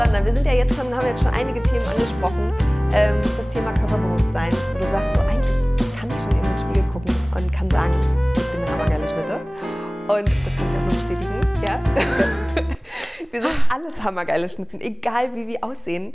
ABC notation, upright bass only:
X:1
M:4/4
L:1/8
Q:"Swing 16ths" 1/4=94
K:Flyd
V:1 name="Upright bass" clef=bass
F,,,2 A,,,2 _B,,,2 ^C,,2 | C,,2 _B,,,2 A,,,2 ^F,,,2 | F,,,2 A,,,2 _B,,,2 ^C,,2 | C,,2 _B,,,2 z4 |
F,,,2 A,,,2 _B,,,2 ^C,,2 |]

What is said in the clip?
Sondern wir sind ja jetzt schon, haben jetzt schon einige Themen angesprochen. Ähm, das Thema Körperbewusstsein, wo du sagst, so eigentlich kann ich schon in den Spiegel gucken und kann sagen, ich bin eine hammergeile Schnitte. Und das kann ich auch nur bestätigen, ja. wir sind alles hammergeile Schnitten, egal wie wir aussehen.